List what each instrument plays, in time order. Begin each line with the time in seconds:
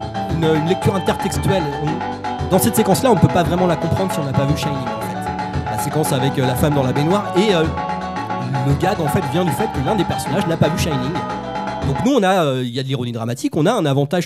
Already playing: fingered electric bass A2, nylon-string guitar A2
0.02 muted cavaquinho stroke, pandeiro, surdo
0.14 nylon-string guitar G3 D4 E4, cavaquinho A4 E5 G5, pandeiro, shaker
0.29 fingered electric bass A1, nylon-string guitar E3, pandeiro, shaker, surdo
0.43 nylon-string guitar G3 D4 E4, cavaquinho A4 E5 G5, pandeiro, tamborim, shaker
0.54 cavaquinho D4 A4 E5 G5, pandeiro, tamborim, shaker
0.67 cavaquinho A4 E5 G5, pandeiro, shaker
0.82 fingered electric bass G1, nylon-string guitar G3 A#3 D4 A4, cavaquinho A#4 D5 G5 A5, pandeiro, tamborim, shaker, surdo
0.95 cavaquinho D5 G5 A5, pandeiro, shaker
1.07 nylon-string guitar A#3 D4 A4, pandeiro, tamborim, shaker, surdo
1.19 fingered electric bass D2, cavaquinho D5 G5 A5, pandeiro, tamborim, shaker
1.34 fingered electric bass D2, nylon-string guitar D3, cavaquinho A#4 D5 G5 A5, pandeiro, shaker, surdo
1.48 cavaquinho D5 G5 A5, pandeiro, tamborim, shaker
1.59 nylon-string guitar A#3 D4 A4, pandeiro, tamborim, shaker
1.71 fingered electric bass D2, cavaquinho D5 G5 A5, pandeiro, shaker
1.86 fingered electric bass G1, nylon-string guitar G3 B3 D4 F#4, cavaquinho D4 G4 B4 F#5, pandeiro, tamborim, shaker, surdo
2.00 nylon-string guitar B3 D4 F#4, cavaquinho G4 B4 F#5, pandeiro, tamborim, shaker
2.12 muted cavaquinho stroke, pandeiro, shaker
2.24 nylon-string guitar B3 D4 F#4, cavaquinho G4 B4 F#5, pandeiro, tamborim, shaker
2.39 fingered electric bass G1, nylon-string guitar D3 B3 D4 F#4, pandeiro, shaker, surdo
2.52 nylon-string guitar B3 D4 F#4, cavaquinho G4 B4 F#5, pandeiro, tamborim, shaker
2.64 cavaquinho D4 G4 B4 F#5, pandeiro, shaker
2.76 fingered electric bass F#1, cavaquinho G4 B4 F#5, pandeiro, tamborim, shaker
2.91 fingered electric bass G#1, nylon-string guitar G#2 E3 B3 E4, cavaquinho E4 G#4 B4 E5, pandeiro, tamborim, shaker, surdo
3.05 cavaquinho G#4 B4 E5, pandeiro, shaker
3.17 nylon-string guitar E3 B3 E4, pandeiro, tamborim, shaker
3.29 fingered electric bass B1, cavaquinho G#4 B4 E5, pandeiro, tamborim, shaker
3.44 fingered electric bass B1, nylon-string guitar G#2, cavaquinho E4 G#4 B4 E5, pandeiro, shaker, surdo
3.57 cavaquinho G#4 B4 E5, pandeiro, tamborim, shaker
3.69 nylon-string guitar E3 B3 E4, pandeiro, tamborim, shaker
3.81 fingered electric bass G#1, cavaquinho G#4 B4 E5, pandeiro, shaker
3.96 fingered electric bass A1, nylon-string guitar A2 G3 C#4 E4, cavaquinho G4 A4 C#5 E5, pandeiro, tamborim, shaker, surdo
4.08 nylon-string guitar G3 C#4 E4, cavaquinho C#5 E5, pandeiro, tamborim, shaker
4.13 cavaquinho A4
4.22 muted cavaquinho stroke, pandeiro
4.33 nylon-string guitar G3 C#4 E4, cavaquinho A4 C#5 E5, pandeiro, tamborim, shaker
4.47 fingered electric bass A1, nylon-string guitar E3, pandeiro, shaker, surdo
4.62 nylon-string guitar G3 C#4 E4, cavaquinho A4 C#5 E5, pandeiro, tamborim, shaker
4.74 cavaquinho G4 A4 C#5 E5, pandeiro
4.86 fingered electric bass A2, cavaquinho A4 C#5 E5, pandeiro, tamborim, shaker
4.99 fingered electric bass A1, nylon-string guitar A2 F#3 A3 D4, cavaquinho D4 A4 D5 F#5, pandeiro, tamborim, shaker, surdo
5.14 cavaquinho A4 D5 F#5, pandeiro, shaker
5.25 nylon-string guitar F#3 A3 D4, pandeiro, tamborim, surdo
5.39 fingered electric bass A1, cavaquinho A4 D5 F#5, pandeiro, tamborim, shaker
5.52 fingered electric bass A1, nylon-string guitar A2, cavaquinho D4 A4 D5 F#5, pandeiro, shaker, surdo
5.66 cavaquinho A4 D5 F#5, pandeiro, tamborim, shaker
5.77 nylon-string guitar F#3 A3 D4, pandeiro, tamborim, shaker
5.91 fingered electric bass A1, cavaquinho A4 D5 F#5, pandeiro, shaker
6.04 fingered electric bass G1, nylon-string guitar G2 F#3 B3 D4, cavaquinho D4 G4 B4 F#5, pandeiro, tamborim, shaker, surdo
6.19 nylon-string guitar F#3 B3 D4, cavaquinho G4 B4 F#5, pandeiro, tamborim, shaker
6.31 muted cavaquinho stroke, pandeiro, shaker
6.43 cavaquinho G4 B4 F#5, pandeiro, tamborim, shaker
6.57 fingered electric bass G1, nylon-string guitar D3, pandeiro, shaker, surdo
6.71 nylon-string guitar F#3 B3 D4, cavaquinho G4 B4 F#5, pandeiro, tamborim, shaker
6.83 cavaquinho D4 G4 B4 F#5, pandeiro, shaker
6.96 fingered electric bass G#1, cavaquinho G4 B4 F#5, pandeiro, tamborim, shaker
7.10 fingered electric bass A1, nylon-string guitar A2 F#3 C#4 E4, cavaquinho F#4 A4 C#5 F#5, pandeiro, tamborim, shaker, surdo
7.24 cavaquinho A4 C#5 F#5, pandeiro, shaker
7.35 nylon-string guitar F#3 C#4 E4, pandeiro, tamborim, shaker
7.48 fingered electric bass E2, cavaquinho A4 C#5 F#5, pandeiro, tamborim, shaker
7.63 fingered electric bass E2, nylon-string guitar E3, cavaquinho F#4 A4 C#5 F#5, pandeiro, shaker, surdo
7.77 cavaquinho A4 C#5 F#5, pandeiro, tamborim, shaker
7.88 nylon-string guitar F#3 C#4 E4, pandeiro, tamborim, shaker
8.01 fingered electric bass E2, cavaquinho A4 C#5 F#5, pandeiro, shaker
8.15 nylon-string guitar A2, fingered electric bass A2, cavaquinho F#4 A4 C#5 F#5, pandeiro, tamborim, shaker, surdo
8.29 nylon-string guitar F#3 C#4 E4, cavaquinho A4 C#5 F#5, pandeiro, tamborim, shaker
8.41 muted cavaquinho stroke, pandeiro, shaker
8.53 nylon-string guitar F#3 C#4 E4, cavaquinho A4 C#5 F#5, pandeiro, tamborim, shaker
8.68 fingered electric bass A1, nylon-string guitar E3 F#3 C#4 E4, pandeiro, shaker, surdo
8.81 nylon-string guitar F#3 C#4 E4, cavaquinho A4 C#5 F#5, pandeiro, tamborim, shaker
8.93 cavaquinho F#4 A4 C#5 F#5, pandeiro, shaker
9.05 fingered electric bass F#1, cavaquinho A4 C#5 F#5, pandeiro, tamborim, shaker
9.20 fingered electric bass G1, nylon-string guitar G2 G3 A#3 D4, cavaquinho D4 A#4 D5 G5, pandeiro, tamborim, shaker, surdo
9.34 cavaquinho A#4 D5 G5, pandeiro, shaker
9.46 nylon-string guitar G3 A#3 D4, pandeiro, tamborim, shaker
9.57 fingered electric bass D2, cavaquinho A#4 D5 G5, pandeiro, tamborim, shaker
9.72 fingered electric bass D2, nylon-string guitar D3, cavaquinho D4 A#4 D5 G5, pandeiro, shaker, surdo
9.85 cavaquinho A#4 D5 G5, pandeiro, tamborim, shaker
9.99 nylon-string guitar G3 A#3 D4, pandeiro, tamborim
10.10 fingered electric bass A1, cavaquinho A#4 D5 G5, pandeiro, shaker
10.24 fingered electric bass B1, nylon-string guitar B2 F#3 A3 D#4, cavaquinho D#4 A4 B4 D#5, pandeiro, tamborim, shaker, surdo
10.37 nylon-string guitar F#3 A3 D#4, cavaquinho A4 B4 D#5, pandeiro, tamborim, shaker
10.50 muted cavaquinho stroke, pandeiro
10.62 nylon-string guitar F#3 A3 D#4, cavaquinho A4 B4 D#5, pandeiro, tamborim, shaker
10.77 fingered electric bass B1, nylon-string guitar F#2 F#3 A3 D#4, pandeiro, shaker, surdo
10.91 nylon-string guitar F#3 A3 D#4, cavaquinho A4 B4 D#5, pandeiro, tamborim, shaker
11.03 cavaquinho D#4 A4 B4 D#5, pandeiro, shaker
11.15 fingered electric bass B2, cavaquinho A4 B4 D#5, pandeiro, tamborim, shaker
11.29 fingered electric bass B1, nylon-string guitar B2 G3 D4 E4, cavaquinho D4 G4 B4 E5, pandeiro, tamborim, shaker, surdo
11.43 cavaquinho G4 B4 E5, pandeiro, shaker
11.55 nylon-string guitar G3 D4 E4, pandeiro, tamborim, shaker
11.67 fingered electric bass B1, cavaquinho G4 B4 E5, pandeiro, tamborim, shaker
11.82 fingered electric bass B1, nylon-string guitar B2, cavaquinho D4 G4 B4 E5, pandeiro, shaker, surdo
11.95 cavaquinho G4 B4 E5, pandeiro, tamborim, shaker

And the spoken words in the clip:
une, lecture intertextuelle. dans cette séquence-là, on ne peut pas vraiment la comprendre si on n'a pas vu Shining, en fait la séquence avec euh, la femme dans la baignoire. Et euh, le gag, en fait, vient du fait que l'un des personnages n'a pas vu Shining. Donc nous, on a, euh, il y a de l'ironie dramatique, on a un avantage